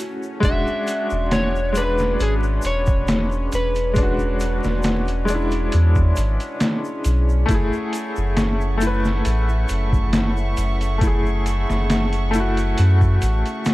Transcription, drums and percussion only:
0.23 shaker
0.43 kick, closed hi-hat, shaker
0.67 shaker
0.87 closed hi-hat, shaker
1.10 shaker
1.31 snare, closed hi-hat, shaker
1.56 shaker
1.75 closed hi-hat, shaker
1.98 snare, shaker
2.20 closed hi-hat, shaker
2.43 shaker
2.62 closed hi-hat, shaker
2.86 kick, shaker
3.08 snare, closed hi-hat, shaker
3.32 shaker
3.52 closed hi-hat, shaker
3.75 closed hi-hat, shaker
3.95 kick, closed hi-hat, shaker
4.19 shaker
4.40 closed hi-hat, shaker
4.64 snare, shaker
4.83 snare, closed hi-hat, shaker
5.08 closed hi-hat, shaker
5.28 closed hi-hat, shaker
5.51 closed hi-hat, shaker
5.72 closed hi-hat, shaker
5.95 kick, shaker
6.16 closed hi-hat, shaker
6.40 closed hi-hat, shaker
6.60 snare, closed hi-hat, shaker
6.85 shaker
7.04 closed hi-hat, shaker
7.29 shaker
7.49 kick, closed hi-hat, shaker
7.73 shaker
7.93 closed hi-hat, shaker
8.16 shaker
8.37 snare, closed hi-hat, shaker
8.61 shaker
8.81 closed hi-hat, shaker
9.05 snare, shaker
9.25 closed hi-hat, shaker
9.49 shaker
9.69 closed hi-hat, shaker
9.93 kick, shaker
10.13 snare, closed hi-hat, shaker
10.37 shaker
10.57 closed hi-hat, shaker
10.81 closed hi-hat, shaker
11.01 kick, closed hi-hat, shaker
11.26 shaker
11.46 closed hi-hat, shaker
11.70 snare, shaker
11.90 snare, closed hi-hat, shaker
12.13 closed hi-hat, shaker
12.33 closed hi-hat, shaker
12.57 closed hi-hat, shaker
12.78 closed hi-hat, shaker
13.01 kick, shaker
13.22 closed hi-hat, shaker
13.46 closed hi-hat, shaker
13.65 snare, closed hi-hat, shaker

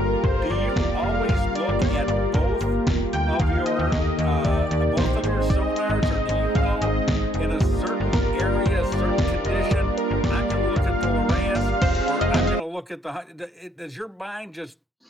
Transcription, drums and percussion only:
0.24 kick
0.76 kick, snare
1.29 kick, closed hi-hat
1.55 closed hi-hat
1.82 kick, snare, closed hi-hat
2.08 closed hi-hat
2.34 kick, closed hi-hat
2.61 closed hi-hat
2.87 kick, snare, closed hi-hat
3.13 closed hi-hat
3.40 kick, closed hi-hat
3.66 closed hi-hat
3.92 kick, snare, closed hi-hat
4.19 closed hi-hat
4.45 kick, closed hi-hat
4.71 closed hi-hat
4.97 kick, snare, closed hi-hat
5.24 closed hi-hat
5.50 kick, closed hi-hat
5.76 closed hi-hat
6.03 kick, snare, closed hi-hat
6.29 closed hi-hat
6.55 kick, closed hi-hat
6.82 closed hi-hat
7.08 kick, snare, closed hi-hat
7.34 closed hi-hat
7.60 kick, closed hi-hat
7.87 closed hi-hat
8.13 kick, snare, closed hi-hat
8.40 closed hi-hat
8.66 kick, closed hi-hat
8.92 closed hi-hat
9.18 kick, snare, closed hi-hat
9.45 closed hi-hat
9.71 kick, closed hi-hat
9.98 closed hi-hat
10.24 kick, snare, closed hi-hat
10.50 closed hi-hat
10.76 kick, closed hi-hat
11.03 closed hi-hat
11.29 kick, snare, closed hi-hat
11.55 open hi-hat
11.82 kick, closed hi-hat, crash
11.95 closed hi-hat
12.08 closed hi-hat
12.21 closed hi-hat
12.34 snare, closed hi-hat
12.47 closed hi-hat

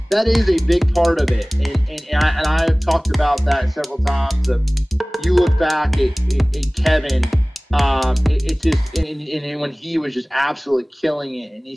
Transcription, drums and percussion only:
0.12 closed hi-hat
0.35 finger snap, kick, closed hi-hat
0.58 closed hi-hat
0.72 closed hi-hat
0.82 kick
0.95 closed hi-hat
1.05 closed hi-hat
1.19 closed hi-hat
1.28 finger snap, kick
1.42 closed hi-hat
1.51 closed hi-hat
1.65 finger snap
1.75 kick
1.98 closed hi-hat
2.21 finger snap, kick, closed hi-hat
2.45 closed hi-hat
2.59 closed hi-hat
2.68 kick
2.82 closed hi-hat
2.91 closed hi-hat
3.05 closed hi-hat
3.14 finger snap, kick
3.38 closed hi-hat
3.52 finger snap
3.84 closed hi-hat
4.07 finger snap, closed hi-hat
4.31 closed hi-hat
4.44 closed hi-hat
4.68 closed hi-hat
4.77 closed hi-hat
4.91 closed hi-hat
5.00 cross-stick
5.14 cross-stick, closed hi-hat
5.24 closed hi-hat
5.38 cross-stick, closed hi-hat
5.47 kick
5.70 closed hi-hat
5.93 finger snap, kick
6.17 closed hi-hat
6.30 closed hi-hat
6.40 kick
6.54 closed hi-hat
6.63 closed hi-hat
6.77 closed hi-hat
6.86 finger snap, kick
7.10 closed hi-hat
7.23 finger snap
7.33 kick
7.56 closed hi-hat
7.79 finger snap, kick
8.02 closed hi-hat
8.16 closed hi-hat
8.26 kick
8.40 closed hi-hat
8.49 closed hi-hat
8.63 closed hi-hat
8.72 finger snap, kick
8.86 closed hi-hat
8.96 closed hi-hat

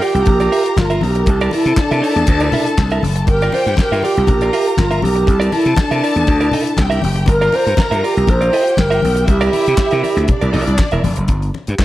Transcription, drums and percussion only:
0.02 open hi-hat
0.15 closed hi-hat
0.26 kick, closed hi-hat, muted conga, low conga
0.40 closed hi-hat
0.52 open hi-hat
0.66 closed hi-hat
0.77 kick, snare, clap, high conga
0.90 closed hi-hat
1.01 open hi-hat, high conga
1.15 closed hi-hat
1.26 kick, closed hi-hat, muted conga
1.41 closed hi-hat
1.51 open hi-hat, muted conga
1.66 closed hi-hat
1.76 kick, snare, clap, high conga
1.91 closed hi-hat
2.04 open hi-hat
2.16 closed hi-hat
2.27 kick, closed hi-hat, muted conga
2.40 closed hi-hat
2.52 open hi-hat, low conga
2.66 closed hi-hat
2.78 kick, snare, clap, high conga
2.90 closed hi-hat
3.03 open hi-hat, high conga
3.16 closed hi-hat
3.27 kick, closed hi-hat, muted conga
3.42 closed hi-hat
3.52 open hi-hat, muted conga
3.67 closed hi-hat
3.77 kick, snare, clap, high conga
3.93 closed hi-hat
4.03 open hi-hat, muted conga
4.17 closed hi-hat
4.27 kick, closed hi-hat, muted conga, low conga
4.41 closed hi-hat
4.53 open hi-hat
4.68 closed hi-hat
4.77 kick, snare, clap, high conga
4.91 closed hi-hat
5.02 open hi-hat, high conga
5.16 closed hi-hat
5.27 kick, closed hi-hat, muted conga
5.41 closed hi-hat
5.52 open hi-hat, muted conga
5.66 closed hi-hat
5.76 kick, snare, clap, high conga
5.91 closed hi-hat
6.04 open hi-hat
6.17 closed hi-hat
6.27 kick, closed hi-hat, muted conga
6.41 closed hi-hat
6.51 open hi-hat, low conga
6.67 closed hi-hat
6.77 kick, snare, clap, high conga
6.91 closed hi-hat
7.02 open hi-hat, high conga
7.15 closed hi-hat
7.26 kick, closed hi-hat, muted conga
7.41 closed hi-hat
7.52 open hi-hat, muted conga
7.67 closed hi-hat
7.77 kick, snare, clap, high conga
7.92 closed hi-hat
8.04 open hi-hat
8.17 closed hi-hat
8.27 kick, closed hi-hat, muted conga, low conga
8.41 closed hi-hat
8.53 open hi-hat
8.67 closed hi-hat
8.77 kick, snare, clap, high conga
8.92 closed hi-hat
9.02 open hi-hat, high conga
9.17 closed hi-hat
9.28 kick, closed hi-hat, muted conga
9.41 closed hi-hat
9.53 open hi-hat, muted conga
9.66 closed hi-hat
9.78 kick, snare, clap, high conga
9.91 closed hi-hat
10.04 open hi-hat, muted conga
10.17 closed hi-hat
10.28 kick, closed hi-hat, muted conga, low conga
10.41 closed hi-hat
10.53 open hi-hat, low conga
10.67 closed hi-hat
10.78 kick, snare, clap, high conga
10.91 closed hi-hat
11.04 open hi-hat, high conga
11.16 closed hi-hat
11.28 kick, closed hi-hat, muted conga
11.42 closed hi-hat
11.54 muted conga
11.67 closed hi-hat
11.79 kick, snare, clap, high conga

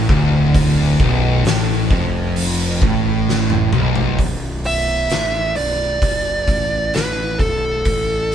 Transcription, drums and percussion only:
0.09 kick
0.55 kick, open hi-hat
1.00 kick
1.45 snare, open hi-hat
1.91 kick
2.36 open hi-hat
2.82 kick
3.29 snare
3.50 high tom
3.73 mid tom
3.96 floor tom
4.19 kick, open hi-hat
4.64 open hi-hat
5.10 snare, open hi-hat
5.56 open hi-hat
6.02 kick, open hi-hat
6.48 kick, open hi-hat
6.94 snare, open hi-hat
7.39 kick, open hi-hat
7.85 kick, open hi-hat

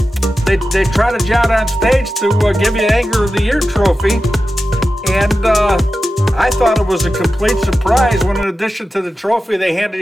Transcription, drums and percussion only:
0.13 maracas
0.23 open hi-hat, maracas
0.37 mid tom, maracas
0.47 kick, cross-stick, maracas
0.61 high woodblock, maracas
0.71 open hi-hat, maracas
0.84 mid tom, maracas
0.95 kick, maracas
1.10 maracas
1.20 mid tom, open hi-hat, maracas
1.34 kick, maracas
1.44 kick, cross-stick, high woodblock, maracas
1.57 maracas
1.68 open hi-hat, maracas
1.82 cross-stick, low woodblock, maracas
1.92 kick, maracas
2.06 maracas
2.16 open hi-hat, maracas
2.31 high woodblock, maracas
2.40 kick, cross-stick, maracas
2.54 low woodblock, maracas
2.65 open hi-hat, maracas
2.78 low woodblock, maracas
2.89 kick, maracas
3.02 maracas
3.13 mid tom, open hi-hat, high woodblock, maracas
3.27 maracas
3.37 kick, cross-stick, maracas
3.52 maracas
3.61 open hi-hat, maracas
3.76 kick, cross-stick, low woodblock, maracas
3.85 kick, maracas
4.00 high woodblock, maracas
4.10 open hi-hat, maracas
4.24 mid tom, maracas
4.34 kick, cross-stick, maracas
4.48 maracas
4.58 open hi-hat, maracas
4.72 mid tom, maracas
4.82 kick, high woodblock, maracas
4.97 maracas
5.07 mid tom, open hi-hat, maracas
5.21 kick, maracas
5.31 kick, cross-stick, maracas
5.45 maracas
5.55 open hi-hat, maracas
5.69 cross-stick, high woodblock, low woodblock, maracas
5.79 kick, maracas
5.93 maracas
6.03 open hi-hat, maracas
6.17 maracas
6.27 kick, cross-stick, maracas
6.41 low woodblock, maracas
6.51 open hi-hat, high woodblock, maracas
6.66 low woodblock, maracas
6.76 kick, maracas
6.90 maracas
7.00 mid tom, open hi-hat, maracas
7.14 maracas
7.24 kick, cross-stick, maracas
7.39 maracas
7.48 open hi-hat, high woodblock, maracas
7.63 kick, cross-stick, low woodblock, maracas
7.73 kick, maracas
7.87 maracas
7.97 open hi-hat, maracas
8.11 mid tom, maracas
8.20 kick, cross-stick, maracas
8.35 high woodblock, maracas

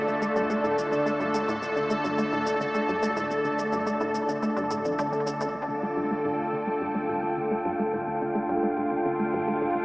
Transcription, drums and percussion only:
0.08 high conga, shaker
0.22 shaker
0.36 shaker
0.50 shaker
0.64 high conga, shaker
0.78 shaker
0.92 shaker
1.06 high conga, shaker
1.20 shaker
1.34 shaker
1.49 shaker
1.63 high conga, shaker
1.77 shaker
1.90 shaker
2.04 high conga, shaker
2.18 shaker
2.33 shaker
2.47 shaker
2.61 high conga, shaker
2.75 shaker
2.89 shaker
3.03 high conga, shaker
3.17 shaker
3.31 shaker
3.45 shaker
3.59 high conga, shaker
3.73 shaker
3.87 shaker
4.01 high conga, shaker
4.15 shaker
4.29 shaker
4.43 shaker
4.57 high conga, shaker
4.71 shaker
4.85 shaker
4.99 high conga, shaker
5.13 shaker
5.27 shaker
5.41 shaker

